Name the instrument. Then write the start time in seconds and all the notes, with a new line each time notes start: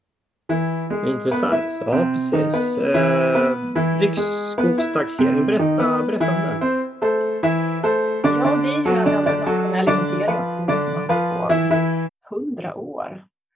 grand piano
0.49 E3 E4
0.90 G#3 G#4
1.31 B3 B4
1.52 E4 E5
1.92 C3 C4
2.33 D#3 D#4
2.53 B3 B4
2.94 E3 E4
3.35 B3 B4
3.75 E3 E4
4.17 G#3 G#4
4.58 B3 B4
4.78 E4 E5
5.19 C3 C4
5.59 D#3 D#4
5.79 B3 B4
6.20 E3 E4
6.61 C4 C5
7.02 A3 A4 C5
7.43 E3 E4 E5
7.83 A3 A4 C5
8.24 D3 D4 D5
8.44 D3 D4 D5
8.85 F#3 F#4 A4
9.05 D3 D4 D5
9.26 D3 D4 D5
9.46 F#3 F#4 A4
9.87 D3 D4 D5
10.27 F3 F4 B4
10.68 D3 D4 D5
11.09 F3 F4 B4
11.49 E3 E4 E5
11.70 E3 E4 E5